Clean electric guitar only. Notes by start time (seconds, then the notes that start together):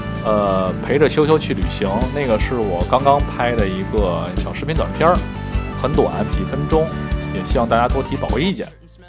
Already playing: A2 D3 G3 D4 A4
0.65 A2 D3 G3 D4 A4
1.61 G3 B3 D4 A4
2.40 G3 B3 D4 A4
2.99 A2 D3 G3 D4 A4
3.76 A2 D3 G3 D4 A4
4.75 G3 B3 D4 A4
5.53 G3 B3 D4 A4
6.12 D3 F#3 A3 D4 F#4
6.91 D3 F#3 A3 D4 F#4
7.89 G3 B3 D4
8.09 G3 B3
8.29 G3 B3